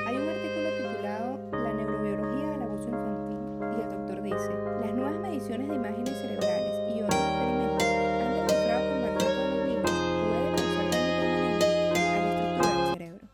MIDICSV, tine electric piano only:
0, 0, Header, 1, 2, 480
1, 0, Start_track
1, 0, Key_signature, -4, "major"
1, 0, Tempo, 692042
1, 1057, Time_signature, 4, 2, 24, 8
1, 8977, End_track
2, 0, Start_track
2, 0, Title_t, "Tine electric piano"
2, 0, Program_c, 0, 4
2, 0, Control_c, 0, 64, 127
2, 0, Note_on_c, 0, 32, 41
2, 0, Note_on_c, 0, 44, 43
2, 0, Note_on_c, 0, 56, 44
2, 0, Note_on_c, 0, 67, 42
2, 0, Note_on_c, 0, 72, 40
2, 0, Note_on_c, 0, 75, 52
2, 97, Note_off_c, 0, 56, 0
2, 97, Note_on_c, 0, 56, 42
2, 101, Note_off_c, 0, 67, 0
2, 101, Note_off_c, 0, 72, 0
2, 101, Note_on_c, 0, 67, 43
2, 101, Note_on_c, 0, 72, 42
2, 103, Note_off_c, 0, 75, 0
2, 103, Note_on_c, 0, 75, 49
2, 436, Note_off_c, 0, 56, 0
2, 437, Note_off_c, 0, 67, 0
2, 438, Note_off_c, 0, 72, 0
2, 438, Note_off_c, 0, 75, 0
2, 583, Note_on_c, 0, 67, 44
2, 584, Note_on_c, 0, 56, 48
2, 587, Note_on_c, 0, 72, 44
2, 587, Note_on_c, 0, 77, 52
2, 917, Note_off_c, 0, 67, 0
2, 918, Note_off_c, 0, 56, 0
2, 919, Note_off_c, 0, 72, 0
2, 919, Note_off_c, 0, 77, 0
2, 1030, Note_off_c, 0, 32, 0
2, 1032, Note_off_c, 0, 44, 0
2, 1057, Note_on_c, 0, 56, 79
2, 1059, Note_on_c, 0, 37, 54
2, 1060, Note_on_c, 0, 63, 72
2, 1061, Note_on_c, 0, 73, 72
2, 1062, Note_on_c, 0, 49, 54
2, 1063, Note_on_c, 0, 75, 85
2, 1067, Control_c, 0, 64, 0
2, 1204, Control_c, 0, 64, 127
2, 1226, Note_off_c, 0, 56, 0
2, 1227, Note_off_c, 0, 63, 0
2, 1227, Note_off_c, 0, 73, 0
2, 1229, Note_off_c, 0, 75, 0
2, 1298, Note_on_c, 0, 56, 50
2, 1302, Note_on_c, 0, 63, 48
2, 1303, Note_on_c, 0, 73, 47
2, 1306, Note_on_c, 0, 75, 61
2, 1466, Note_off_c, 0, 56, 0
2, 1468, Note_off_c, 0, 63, 0
2, 1469, Note_off_c, 0, 73, 0
2, 1470, Note_off_c, 0, 75, 0
2, 1540, Note_on_c, 0, 56, 54
2, 1544, Note_on_c, 0, 63, 52
2, 1544, Note_on_c, 0, 73, 53
2, 1550, Note_on_c, 0, 75, 60
2, 1876, Note_off_c, 0, 56, 0
2, 1878, Note_off_c, 0, 63, 0
2, 1878, Note_off_c, 0, 73, 0
2, 1881, Note_off_c, 0, 75, 0
2, 2028, Note_on_c, 0, 56, 57
2, 2028, Note_on_c, 0, 63, 50
2, 2030, Note_on_c, 0, 77, 57
2, 2033, Note_on_c, 0, 73, 52
2, 2360, Note_off_c, 0, 63, 0
2, 2361, Note_off_c, 0, 56, 0
2, 2362, Note_off_c, 0, 77, 0
2, 2363, Note_off_c, 0, 73, 0
2, 2499, Note_on_c, 0, 56, 59
2, 2505, Note_on_c, 0, 63, 48
2, 2508, Note_on_c, 0, 73, 54
2, 2510, Note_on_c, 0, 77, 62
2, 2837, Note_off_c, 0, 56, 0
2, 2840, Note_off_c, 0, 63, 0
2, 2842, Note_off_c, 0, 73, 0
2, 2843, Note_off_c, 0, 77, 0
2, 2953, Note_off_c, 0, 37, 0
2, 2955, Note_off_c, 0, 49, 0
2, 2988, Control_c, 0, 64, 0
2, 2989, Note_on_c, 0, 56, 77
2, 2990, Note_on_c, 0, 32, 52
2, 2990, Note_on_c, 0, 44, 48
2, 2992, Note_on_c, 0, 67, 70
2, 2993, Note_on_c, 0, 75, 85
2, 2995, Note_on_c, 0, 72, 67
2, 3126, Control_c, 0, 64, 127
2, 3154, Note_off_c, 0, 56, 0
2, 3155, Note_off_c, 0, 67, 0
2, 3156, Note_off_c, 0, 75, 0
2, 3157, Note_off_c, 0, 72, 0
2, 3228, Note_on_c, 0, 56, 52
2, 3228, Note_on_c, 0, 67, 46
2, 3233, Note_on_c, 0, 72, 49
2, 3237, Note_on_c, 0, 77, 57
2, 3394, Note_off_c, 0, 56, 0
2, 3394, Note_off_c, 0, 67, 0
2, 3397, Note_off_c, 0, 72, 0
2, 3399, Note_off_c, 0, 77, 0
2, 3470, Note_on_c, 0, 56, 57
2, 3472, Note_on_c, 0, 67, 45
2, 3473, Note_on_c, 0, 72, 44
2, 3475, Note_on_c, 0, 75, 58
2, 3806, Note_off_c, 0, 56, 0
2, 3807, Note_off_c, 0, 67, 0
2, 3808, Note_off_c, 0, 72, 0
2, 3809, Note_off_c, 0, 75, 0
2, 3945, Note_on_c, 0, 56, 55
2, 3949, Note_on_c, 0, 72, 51
2, 3950, Note_on_c, 0, 67, 46
2, 3953, Note_on_c, 0, 77, 57
2, 4286, Note_off_c, 0, 56, 0
2, 4288, Note_off_c, 0, 72, 0
2, 4289, Note_off_c, 0, 67, 0
2, 4290, Note_off_c, 0, 77, 0
2, 4428, Note_on_c, 0, 56, 51
2, 4428, Note_on_c, 0, 67, 52
2, 4430, Note_on_c, 0, 72, 50
2, 4432, Note_on_c, 0, 75, 58
2, 4770, Note_off_c, 0, 56, 0
2, 4770, Note_off_c, 0, 67, 0
2, 4771, Note_off_c, 0, 72, 0
2, 4772, Note_off_c, 0, 75, 0
2, 4892, Note_off_c, 0, 32, 0
2, 4892, Note_off_c, 0, 44, 0
2, 4915, Note_on_c, 0, 39, 58
2, 4915, Note_on_c, 0, 55, 95
2, 4915, Note_on_c, 0, 63, 82
2, 4917, Note_on_c, 0, 70, 81
2, 4918, Note_on_c, 0, 51, 60
2, 4919, Note_on_c, 0, 73, 92
2, 4922, Control_c, 0, 64, 0
2, 5062, Control_c, 0, 64, 127
2, 5253, Note_off_c, 0, 55, 0
2, 5253, Note_off_c, 0, 63, 0
2, 5254, Note_off_c, 0, 70, 0
2, 5255, Note_off_c, 0, 73, 0
2, 5386, Note_on_c, 0, 55, 60
2, 5387, Note_on_c, 0, 63, 54
2, 5390, Note_on_c, 0, 70, 58
2, 5392, Note_on_c, 0, 72, 69
2, 5728, Note_off_c, 0, 55, 0
2, 5728, Note_off_c, 0, 63, 0
2, 5730, Note_off_c, 0, 70, 0
2, 5731, Note_off_c, 0, 72, 0
2, 5868, Note_on_c, 0, 55, 66
2, 5874, Note_on_c, 0, 63, 52
2, 5874, Note_on_c, 0, 72, 68
2, 5877, Note_on_c, 0, 70, 55
2, 6207, Note_off_c, 0, 55, 0
2, 6211, Note_off_c, 0, 63, 0
2, 6211, Note_off_c, 0, 72, 0
2, 6212, Note_off_c, 0, 70, 0
2, 6347, Note_on_c, 0, 63, 62
2, 6348, Note_on_c, 0, 55, 64
2, 6351, Note_on_c, 0, 70, 59
2, 6355, Note_on_c, 0, 73, 71
2, 6687, Note_off_c, 0, 55, 0
2, 6687, Note_off_c, 0, 63, 0
2, 6689, Note_off_c, 0, 70, 0
2, 6691, Note_off_c, 0, 73, 0
2, 6805, Note_off_c, 0, 39, 0
2, 6806, Note_off_c, 0, 51, 0
2, 6823, Note_on_c, 0, 53, 97
2, 6826, Note_on_c, 0, 29, 62
2, 6827, Note_on_c, 0, 41, 62
2, 6827, Note_on_c, 0, 63, 77
2, 6828, Note_on_c, 0, 68, 83
2, 6828, Note_on_c, 0, 72, 102
2, 6840, Control_c, 0, 64, 0
2, 6962, Control_c, 0, 64, 127
2, 7164, Note_off_c, 0, 53, 0
2, 7166, Note_off_c, 0, 63, 0
2, 7167, Note_off_c, 0, 68, 0
2, 7167, Note_off_c, 0, 72, 0
2, 7304, Note_on_c, 0, 53, 64
2, 7304, Note_on_c, 0, 63, 60
2, 7307, Note_on_c, 0, 68, 57
2, 7311, Note_on_c, 0, 75, 71
2, 7642, Note_off_c, 0, 53, 0
2, 7642, Note_off_c, 0, 63, 0
2, 7643, Note_off_c, 0, 68, 0
2, 7646, Note_off_c, 0, 75, 0
2, 7777, Note_on_c, 0, 53, 65
2, 7782, Note_on_c, 0, 63, 55
2, 7785, Note_on_c, 0, 68, 57
2, 7785, Note_on_c, 0, 75, 71
2, 8117, Note_off_c, 0, 53, 0
2, 8120, Note_off_c, 0, 63, 0
2, 8121, Note_off_c, 0, 75, 0
2, 8122, Note_off_c, 0, 68, 0
2, 8256, Note_on_c, 0, 53, 66
2, 8259, Note_on_c, 0, 63, 63
2, 8261, Note_on_c, 0, 72, 70
2, 8263, Note_on_c, 0, 68, 57
2, 8596, Note_off_c, 0, 53, 0
2, 8597, Note_off_c, 0, 63, 0
2, 8598, Note_off_c, 0, 72, 0
2, 8599, Note_off_c, 0, 68, 0
2, 8710, Note_off_c, 0, 29, 0
2, 8711, Note_off_c, 0, 41, 0
2, 8732, Note_on_c, 0, 53, 94
2, 8736, Note_on_c, 0, 49, 65
2, 8736, Note_on_c, 0, 61, 87
2, 8738, Note_on_c, 0, 37, 64
2, 8738, Note_on_c, 0, 68, 84
2, 8740, Note_on_c, 0, 72, 108
2, 8750, Control_c, 0, 64, 0
2, 8862, Control_c, 0, 64, 127
2, 8977, Note_off_c, 0, 37, 0
2, 8977, Note_off_c, 0, 49, 0
2, 8977, Note_off_c, 0, 53, 0
2, 8977, Note_off_c, 0, 61, 0
2, 8977, Note_off_c, 0, 68, 0
2, 8977, Note_off_c, 0, 72, 0
2, 8977, End_track
0, 0, End_of_file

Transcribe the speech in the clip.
Hay un artículo titulado La neurobiología del abuso infantil y el doctor dice, las nuevas mediciones de imágenes cerebrales y otros experimentos han demostrado que el maltrato de los niños puede causar daño permanente a la estructura del cerebro.